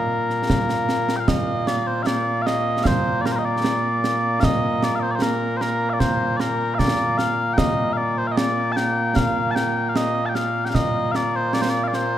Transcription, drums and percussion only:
0.30 snare soft
0.50 concert bass drum medium
0.50 snare loud
0.69 snare medium
0.89 snare medium
1.09 snare medium
1.28 concert bass drum medium
1.28 snare loud
1.67 snare medium
2.07 snare loud
2.47 snare medium
2.85 concert bass drum medium
2.85 snare loud
3.26 snare medium
3.64 snare loud
4.04 snare medium
4.43 concert bass drum medium
4.43 snare loud
4.83 snare medium
5.22 snare loud
5.61 snare medium
6.00 concert bass drum medium
6.00 snare medium
6.40 snare medium
6.79 concert bass drum medium
6.79 snare loud
7.19 snare medium
7.58 concert bass drum medium
7.58 snare loud
8.37 snare loud
8.77 snare medium
9.16 concert bass drum medium
9.16 snare loud
9.56 snare medium
9.96 snare medium
10.35 snare medium
10.75 concert bass drum medium
10.75 snare medium
11.15 snare medium
11.53 snare medium
11.93 snare medium

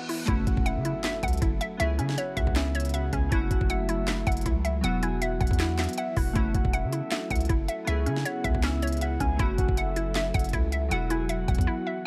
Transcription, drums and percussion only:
0.09 open hi-hat medium
0.28 kick loud
0.28 closed hi-hat medium
0.47 kick loud
0.47 closed hi-hat medium
0.57 kick loud
0.66 closed hi-hat medium
0.85 closed hi-hat medium
1.04 snare loud
1.04 clap loud
1.04 closed hi-hat medium
1.23 kick medium
1.23 closed hi-hat medium
1.28 closed hi-hat medium
1.33 closed hi-hat medium
1.37 closed hi-hat soft
1.42 kick loud
1.42 closed hi-hat medium
1.61 closed hi-hat medium
1.80 closed hi-hat medium
1.99 closed hi-hat medium
2.09 snare medium
2.18 closed hi-hat medium
2.37 kick loud
2.37 closed hi-hat medium
2.47 kick loud
2.56 snare loud
2.56 clap loud
2.56 closed hi-hat medium
2.75 closed hi-hat medium
2.80 closed hi-hat medium
2.85 closed hi-hat medium
2.89 closed hi-hat soft
2.94 closed hi-hat medium
3.13 kick loud
3.13 closed hi-hat medium
3.32 kick loud
3.32 closed hi-hat medium
3.51 kick medium
3.51 closed hi-hat medium
3.61 kick loud
3.70 closed hi-hat medium
3.89 closed hi-hat medium
4.07 snare loud
4.07 clap medium
4.07 closed hi-hat medium
4.27 kick medium
4.27 closed hi-hat medium
4.32 closed hi-hat medium
4.37 closed hi-hat medium
4.41 closed hi-hat soft
4.46 kick loud
4.46 closed hi-hat medium
4.65 closed hi-hat medium
4.84 closed hi-hat medium
5.03 closed hi-hat medium
5.22 closed hi-hat medium
5.41 kick loud
5.41 closed hi-hat soft
5.47 kick loud
5.47 closed hi-hat medium
5.53 closed hi-hat medium
5.59 snare loud
5.59 clap loud
5.59 closed hi-hat medium
5.78 snare loud
5.78 clap medium
5.78 closed hi-hat medium
5.84 closed hi-hat medium
5.89 closed hi-hat medium
5.93 closed hi-hat medium
5.98 closed hi-hat medium
6.17 kick loud
6.17 open hi-hat medium
6.36 kick loud
6.36 closed hi-hat medium
6.54 kick loud
6.54 closed hi-hat medium
6.65 kick loud
6.74 closed hi-hat medium
6.93 closed hi-hat medium
7.11 snare loud
7.11 clap loud
7.11 closed hi-hat medium
7.30 kick loud
7.30 closed hi-hat medium
7.36 closed hi-hat medium
7.41 closed hi-hat medium
7.45 closed hi-hat soft
7.49 kick loud
7.49 closed hi-hat medium
7.68 closed hi-hat medium
7.87 closed hi-hat medium
8.06 closed hi-hat medium
8.16 snare medium
8.25 closed hi-hat medium
8.44 kick loud
8.44 closed hi-hat medium
8.55 kick loud
8.63 snare loud
8.63 clap loud
8.63 closed hi-hat medium
8.82 closed hi-hat medium
8.87 closed hi-hat medium
8.92 closed hi-hat medium
8.97 closed hi-hat soft
9.01 closed hi-hat medium
9.20 kick loud
9.20 closed hi-hat medium
9.39 kick loud
9.39 closed hi-hat medium
9.58 kick loud
9.58 closed hi-hat medium
9.69 kick loud
9.77 closed hi-hat medium
9.96 closed hi-hat medium
10.15 snare loud
10.15 clap loud
10.15 closed hi-hat medium
10.34 kick loud
10.34 closed hi-hat medium
10.39 closed hi-hat medium
10.44 closed hi-hat medium
10.49 closed hi-hat soft
10.53 kick loud
10.53 closed hi-hat medium
10.72 closed hi-hat medium
10.91 closed hi-hat medium
11.10 closed hi-hat medium
11.29 closed hi-hat medium
11.48 kick loud
11.48 closed hi-hat soft
11.55 kick loud
11.55 closed hi-hat medium
11.61 closed hi-hat medium

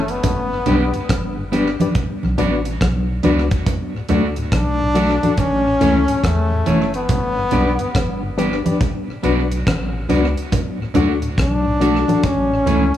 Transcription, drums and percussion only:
0.08 closed hi-hat medium
0.23 kick loud
0.23 closed hi-hat loud
0.23 low conga medium
0.66 closed hi-hat medium
0.66 low conga medium
0.94 closed hi-hat medium
1.09 kick loud
1.09 cross-stick loud
1.09 closed hi-hat medium
1.09 high conga medium
1.52 closed hi-hat medium
1.52 high conga medium
1.80 closed hi-hat medium
1.80 high conga medium
1.95 kick loud
1.95 closed hi-hat medium
1.95 low conga medium
2.23 high conga medium
2.38 closed hi-hat medium
2.38 low conga medium
2.65 closed hi-hat medium
2.81 kick loud
2.81 cross-stick loud
2.81 closed hi-hat medium
2.81 high conga medium
3.23 closed hi-hat medium
3.23 high conga medium
3.23 low conga medium
3.51 kick loud
3.51 closed hi-hat medium
3.66 kick loud
3.66 closed hi-hat loud
3.66 low conga medium
4.09 closed hi-hat medium
4.09 low conga medium
4.36 closed hi-hat medium
4.52 kick loud
4.52 cross-stick loud
4.52 closed hi-hat medium
4.52 high conga medium
4.95 closed hi-hat medium
4.95 high conga medium
5.23 closed hi-hat medium
5.23 high conga medium
5.37 kick loud
5.37 closed hi-hat medium
5.37 low conga medium
5.81 closed hi-hat medium
5.81 low conga medium
6.08 closed hi-hat medium
6.24 kick medium
6.24 cross-stick loud
6.24 closed hi-hat medium
6.24 high conga medium
6.66 closed hi-hat medium
6.66 low conga medium
6.94 closed hi-hat medium
7.09 kick loud
7.09 closed hi-hat loud
7.09 low conga medium
7.51 closed hi-hat medium
7.51 low conga medium
7.79 closed hi-hat medium
7.94 kick loud
7.94 cross-stick loud
7.94 closed hi-hat loud
7.94 high conga medium
8.38 closed hi-hat medium
8.38 high conga medium
8.66 closed hi-hat medium
8.66 high conga medium
8.81 kick loud
8.81 closed hi-hat medium
8.81 low conga medium
9.23 closed hi-hat medium
9.23 low conga medium
9.51 closed hi-hat medium
9.66 kick loud
9.66 cross-stick loud
9.66 closed hi-hat medium
9.66 high conga medium
10.09 closed hi-hat medium
10.09 low conga medium
10.37 closed hi-hat medium
10.52 kick loud
10.52 closed hi-hat loud
10.52 low conga medium
10.94 closed hi-hat medium
10.94 low conga medium
11.22 closed hi-hat medium
11.38 kick loud
11.38 cross-stick loud
11.38 closed hi-hat medium
11.38 high conga medium
11.81 closed hi-hat medium
11.81 high conga medium
12.08 closed hi-hat medium
12.08 high conga medium
12.23 kick loud
12.23 closed hi-hat medium
12.23 low conga medium
12.66 closed hi-hat medium
12.66 low conga medium

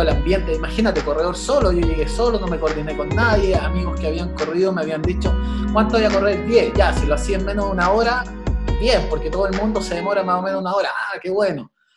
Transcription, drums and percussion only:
0.11 kick loud
0.11 closed hi-hat medium
0.54 closed hi-hat medium
0.76 closed hi-hat medium
0.97 clap loud
0.97 closed hi-hat medium
1.18 closed hi-hat medium
1.40 closed hi-hat medium
1.61 kick loud
1.61 closed hi-hat medium
1.83 kick loud
1.83 closed hi-hat medium
2.25 closed hi-hat medium
2.47 cross-stick loud
2.47 closed hi-hat medium
2.68 clap loud
2.68 closed hi-hat medium
2.90 closed hi-hat medium
3.11 kick medium
3.11 closed hi-hat medium
3.22 cross-stick medium
3.32 kick loud
3.32 closed hi-hat medium
3.43 closed hi-hat medium
3.54 kick loud
3.54 closed hi-hat medium
3.97 closed hi-hat medium
4.18 closed hi-hat medium
4.40 clap loud
4.40 closed hi-hat medium
4.61 closed hi-hat medium
4.82 closed hi-hat medium
5.04 kick loud
5.04 closed hi-hat medium
5.25 kick loud
5.25 closed hi-hat medium
5.68 closed hi-hat medium
5.90 closed hi-hat medium
6.11 clap loud
6.11 closed hi-hat medium
6.32 closed hi-hat medium
6.54 closed hi-hat medium
6.75 kick loud
6.75 closed hi-hat medium
6.97 kick loud
6.97 closed hi-hat medium
7.39 closed hi-hat medium
7.61 closed hi-hat medium
7.82 clap loud
7.82 closed hi-hat medium
8.04 closed hi-hat medium
8.25 closed hi-hat medium
8.47 kick loud
8.47 closed hi-hat medium
8.68 kick loud
8.68 closed hi-hat medium
9.11 closed hi-hat medium
9.33 cross-stick loud
9.33 closed hi-hat medium
9.54 clap loud
9.54 closed hi-hat medium
9.75 closed hi-hat medium

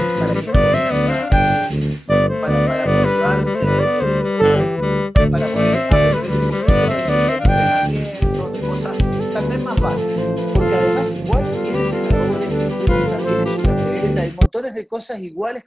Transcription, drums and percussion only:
0.07 snare soft
0.15 snare soft
0.26 snare soft
0.34 snare soft
0.55 kick loud
0.73 snare soft
0.84 snare soft
0.93 snare soft
1.04 snare soft
1.13 snare soft
1.32 kick loud
1.42 snare soft
1.51 snare soft
1.62 snare soft
1.69 snare soft
1.80 snare soft
1.89 snare soft
5.16 kick loud
5.36 snare soft
5.45 snare soft
5.54 snare soft
5.64 snare soft
5.72 snare soft
5.92 kick loud
6.10 snare soft
6.22 snare soft
6.31 snare soft
6.41 snare soft
6.50 snare soft
6.68 kick loud
6.88 snare soft
6.97 snare soft
7.06 snare soft
7.18 snare soft
7.26 snare soft
7.45 kick medium
7.56 snare soft
7.64 snare soft
7.74 snare soft
7.83 snare soft
7.94 snare soft
8.03 snare soft
8.13 snare soft
8.22 kick medium
8.33 snare soft
8.53 snare soft
8.62 snare soft
8.72 snare soft
8.80 snare soft
8.92 snare soft
9.00 kick medium
9.11 snare soft
9.19 snare soft
9.30 snare soft
9.38 snare soft
9.49 snare soft
9.58 snare soft
9.69 snare soft
9.77 kick medium
9.88 snare soft
9.97 snare soft
10.07 snare soft
10.16 snare soft
10.36 snare soft
10.46 snare soft
10.55 kick medium
10.66 snare soft
10.75 snare soft
10.86 snare soft
10.95 snare soft
11.05 snare soft
11.13 snare soft
11.24 snare soft
11.33 kick medium
11.43 snare soft
11.51 snare soft
11.63 snare soft
11.72 snare soft
11.83 snare soft
11.91 snare soft
12.03 snare soft
12.10 kick medium
12.21 snare soft
12.30 snare soft
12.40 snare soft
12.49 snare soft
12.58 snare soft
12.68 snare soft
12.79 snare soft
12.87 kick medium
12.98 snare soft
13.07 snare soft
13.17 snare soft
13.26 snare soft
13.45 snare soft
13.57 snare soft
13.65 kick medium
13.76 snare soft
13.95 snare soft
14.03 snare soft
14.15 snare soft
14.22 snare soft
14.41 kick loud

